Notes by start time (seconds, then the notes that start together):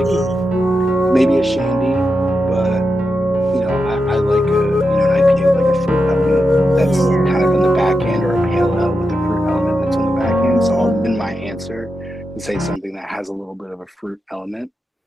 Already playing: B1 F#2 B3 G#4
0.16 F#3
0.51 A3 F#4
0.87 C#4
1.23 A3 E4
1.58 B1 C#4
1.94 F#2
2.28 F#3
2.64 A3
2.99 C#4
3.34 A3
3.69 C#2 G#4
4.06 G#2
4.44 F3
4.81 C4 C#5
5.18 C#4
5.53 C4 C5
5.88 C#2 A#4
6.23 C#3
6.57 F#3
6.94 C4 F#4
7.29 C#4
7.64 C4
8.00 A#1 F4
8.36 F2
8.72 G#3
9.09 C4 D#4
9.48 C#4
9.86 C4 C#4
10.20 F#1 F#3 A#3 C#4 F4
10.26 A#3
12.54 C#2 F3 G#3
12.59 D#4 F4